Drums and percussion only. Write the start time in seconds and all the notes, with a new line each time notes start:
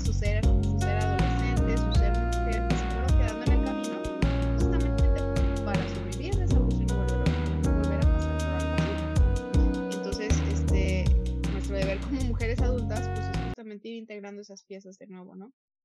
0.05 closed hi-hat, cabasa
0.25 closed hi-hat, cabasa
0.43 kick, closed hi-hat, cabasa
0.63 closed hi-hat
0.81 closed hi-hat, cabasa
1.01 closed hi-hat, cabasa
1.19 snare, closed hi-hat, cabasa
1.39 closed hi-hat
1.57 kick, cabasa
1.77 closed hi-hat, cabasa
1.95 kick, closed hi-hat, cabasa
2.14 closed hi-hat
2.33 closed hi-hat, cabasa
2.53 closed hi-hat, cabasa
2.70 snare, closed hi-hat, cabasa
2.90 closed hi-hat
3.09 kick, closed hi-hat, cabasa
3.28 closed hi-hat, cabasa
3.46 kick, closed hi-hat, cabasa
3.67 closed hi-hat
3.84 closed hi-hat, cabasa
4.05 closed hi-hat, cabasa
4.22 snare, closed hi-hat, cabasa
4.42 closed hi-hat
4.60 kick, closed hi-hat, cabasa
4.80 closed hi-hat, cabasa
4.98 kick, closed hi-hat, cabasa
5.18 closed hi-hat
5.36 kick, snare, closed hi-hat, cabasa
5.56 closed hi-hat, cabasa
5.74 snare, closed hi-hat, cabasa
5.95 closed hi-hat
6.12 closed hi-hat, cabasa
6.32 closed hi-hat, cabasa
6.51 kick, closed hi-hat, cabasa
6.71 closed hi-hat
6.89 closed hi-hat, cabasa
7.09 closed hi-hat, cabasa
7.26 snare, closed hi-hat, cabasa
7.46 closed hi-hat
7.64 kick, cabasa
7.84 closed hi-hat, cabasa
8.02 kick, closed hi-hat, cabasa
8.22 closed hi-hat
8.40 closed hi-hat, cabasa
8.60 closed hi-hat, cabasa
8.78 snare, closed hi-hat, cabasa
8.98 closed hi-hat
9.16 kick, closed hi-hat, cabasa
9.36 closed hi-hat, cabasa
9.54 kick, closed hi-hat, cabasa
9.74 closed hi-hat
9.92 closed hi-hat, cabasa
10.12 closed hi-hat, cabasa
10.30 snare, closed hi-hat, cabasa
10.51 closed hi-hat
10.68 kick, cabasa
10.89 closed hi-hat, cabasa
11.06 kick, closed hi-hat, cabasa
11.26 closed hi-hat
11.44 snare, closed hi-hat, cabasa
11.64 closed hi-hat, cabasa
11.82 snare, closed hi-hat, cabasa
12.02 closed hi-hat
12.20 closed hi-hat, cabasa
12.40 closed hi-hat, cabasa
12.58 kick, closed hi-hat, cabasa
12.78 closed hi-hat
12.96 closed hi-hat, cabasa
13.16 closed hi-hat, cabasa
13.34 snare, closed hi-hat, cabasa